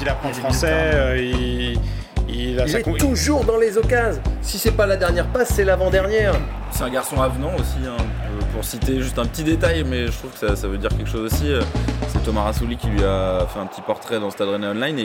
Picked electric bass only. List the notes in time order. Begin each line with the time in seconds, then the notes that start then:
0.51 C2
0.93 C2
1.34 A#1
1.76 G1
2.17 G#1
2.86 G1
3.01 D#2
3.84 G#1
4.26 G#1
4.67 G1
5.09 A#1
5.51 C2
6.19 A#1
6.34 G1
7.17 C2
7.59 C2
7.99 A#1
8.42 G1
8.83 G#1
9.51 G1
9.66 D#2
10.49 G#1
10.91 G#1
11.32 D#2
11.75 A#1
12.15 C2
12.83 A#1
12.98 G1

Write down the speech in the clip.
Il apprend le français. euh, il, il a Il sa est con- toujours dans les occasions. Si c'est pas la dernière passe, c'est l'avant-dernière. C'est un garçon avenant aussi, hein, euh, pour citer juste un petit détail, mais je trouve que ça, ça veut dire quelque chose aussi. C'est Thomas Rassouli qui lui a fait un petit portrait dans Stade Rennais Online et